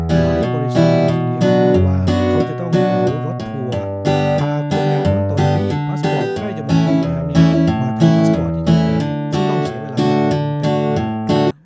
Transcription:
Already playing: E2
0.09 E3 G3 B3 E4
0.43 B2
0.75 E3 G3 B3 E4
1.08 B2
1.41 F#3 B3 D4 F#4
1.74 F#2
2.07 F#3 B3 D4 F#4
2.40 B2
2.73 F#3 B3 D4 F#4
3.07 B2
3.40 A2
3.72 G2
4.05 D3 G3 B3 G4
4.38 D3
4.71 D3 G3 B3 G4
5.05 G2
5.37 D3 G3 B3 G4
5.55 B3 G4
5.70 D3
6.03 D3 G3 B3 G4
6.20 B3 G4
6.36 A2
6.69 E3 A3 C#4 E4
6.87 C#4 E4
7.03 E2
7.35 E3 A3 C#4 E4
7.53 C#4 E4
7.67 A2
8.00 E3 A3 C#4 E4
8.33 E2
8.66 E3 A3 C#4 E4
9.00 D3
9.33 D3 A3 D4 F#4
9.65 A2
9.97 D3 A3 D4 F#4
10.31 D3
10.63 D3 A3 D4 F#4
10.96 A2
11.29 D3 A3 D4 F#4
11.47 F#4

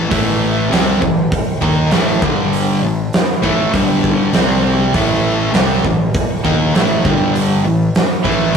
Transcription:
0.10 A1 A2 E3 A3, kick, open hi-hat
0.70 C2 C3 G3 C4, snare, open hi-hat
1.01 A1 A2 E3, kick
1.32 kick, open hi-hat
1.61 D#2 D#3 A#3 D#4, kick
1.91 A1 A2 E3 A3, snare, open hi-hat
2.22 G1 G2 D3 G3, kick
2.53 open hi-hat
2.82 A1 A2 E3
3.13 snare, open hi-hat
3.42 A1 A2 E3 A3, kick
3.72 G1 G2 D3 G3, kick, open hi-hat
4.04 kick
4.32 C2 C3 G3 C4, snare, open hi-hat
4.94 A1 A2 E3 A3, kick, open hi-hat
5.54 C2 C3 G3 C4, snare, open hi-hat
5.85 A1 A2 E3, kick
6.14 kick, open hi-hat
6.44 D#2 D#3 A#3 D#4, kick
6.74 A1 A2 E3 A3, snare, open hi-hat
7.03 G1 G2 D3 G3, kick
7.35 open hi-hat
7.64 A1 A2 E3
7.95 snare, open hi-hat
8.24 A1 A2 E3 A3, kick
8.53 G2 D3

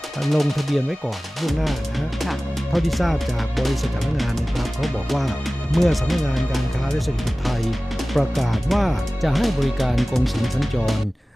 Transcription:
Already playing: F#1 C#3 A#3 F#4 D#5
0.04 snare, closed hi-hat
0.13 snare
0.22 F#1, snare
0.31 snare, closed hi-hat
0.40 snare, closed hi-hat
0.50 snare
0.58 snare
0.68 snare
1.12 snare
1.24 snare
1.36 snare
1.39 snare
1.41 snare
1.44 snare
1.46 snare
1.48 A#1 C#3 A#3 F4 C#5, kick, snare, closed hi-hat
1.50 snare
1.53 snare
1.67 snare
1.76 closed hi-hat
1.85 closed hi-hat
1.95 snare
2.12 snare
2.21 C#2, snare, closed hi-hat
2.30 snare
2.39 closed hi-hat
2.57 snare, closed hi-hat
2.75 kick, snare
2.85 closed hi-hat
2.93 kick, snare, closed hi-hat
3.21 snare, closed hi-hat
3.29 A#1, closed hi-hat
3.39 snare
3.57 snare
3.65 snare, closed hi-hat
3.83 snare, closed hi-hat
4.01 snare, closed hi-hat
4.11 kick
4.19 snare
4.29 closed hi-hat
4.37 A#1 D#5, kick, closed hi-hat
4.47 snare
4.55 snare
4.65 snare, closed hi-hat
4.73 closed hi-hat
4.83 snare
5.09 C#2, snare, closed hi-hat
5.12 snare
5.14 snare
5.17 snare
5.28 snare, closed hi-hat
5.46 snare, closed hi-hat
5.64 kick
5.74 snare, closed hi-hat
5.82 kick, closed hi-hat
5.92 snare
6.10 snare, closed hi-hat
6.12 snare
6.14 snare
6.16 A#1, snare, closed hi-hat
6.36 snare
6.54 snare, closed hi-hat
6.73 A#1, closed hi-hat
6.91 closed hi-hat
7.00 kick
7.19 snare, closed hi-hat
7.27 F#1 F#4 C#5, kick, snare, closed hi-hat
7.45 snare
7.63 closed hi-hat
7.73 snare
7.91 snare
7.99 A#1, snare, closed hi-hat
8.09 snare
8.17 closed hi-hat
8.35 snare, closed hi-hat
8.39 closed hi-hat
8.41 closed hi-hat
8.53 kick, snare
8.63 closed hi-hat
8.71 kick, snare, closed hi-hat
8.99 closed hi-hat
9.07 F#1, closed hi-hat
9.35 snare
9.44 snare, closed hi-hat
9.62 snare, closed hi-hat
9.80 snare, closed hi-hat
9.90 kick
9.98 snare
10.08 closed hi-hat
10.16 F#1, kick, closed hi-hat
10.26 snare
10.34 snare
10.44 snare, closed hi-hat
10.52 closed hi-hat
10.62 snare
10.88 A#1, snare, closed hi-hat

